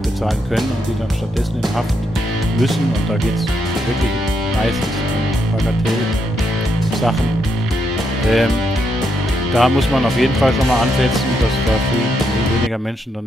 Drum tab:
CC |----------------|----------------|----------------|----------------|
HH |x-x-x-x-x-x-x-x-|x-x-x-x-x-x-x-x-|x-x-x-x-x-x-x-x-|x-x-x-x-x-x-x-x-|
SD |----o-------o---|---oo------oo---|----o-------o---|---oo-------o---|
T1 |----------------|----------------|----------------|----------------|
T2 |----------------|----------------|----------------|----------------|
FT |----------------|----------------|----------------|----------------|
BD |o-o-----o-o---o-|o-o---o-o-o---o-|o-o-----o-o---o-|o-o---o-o-o---o-|

CC |----------------|x-x-x-x-x-x-x-x-|
HH |x-x-x-x-x-x-----|----------------|
SD |----o-------o---|-o--o-------o---|
T1 |-------------o--|----------------|
T2 |--------------o-|----------------|
FT |---------------o|----------------|
BD |o-o---o---o-----|o-----o-o-------|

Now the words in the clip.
bezahlen können und die dann stattdessen in Haft müssen. Und da geht es wirklich meistens um Bagatellsachen. Ähm, da muss man auf jeden Fall schon mal ansetzen, dass da viel weniger Menschen dann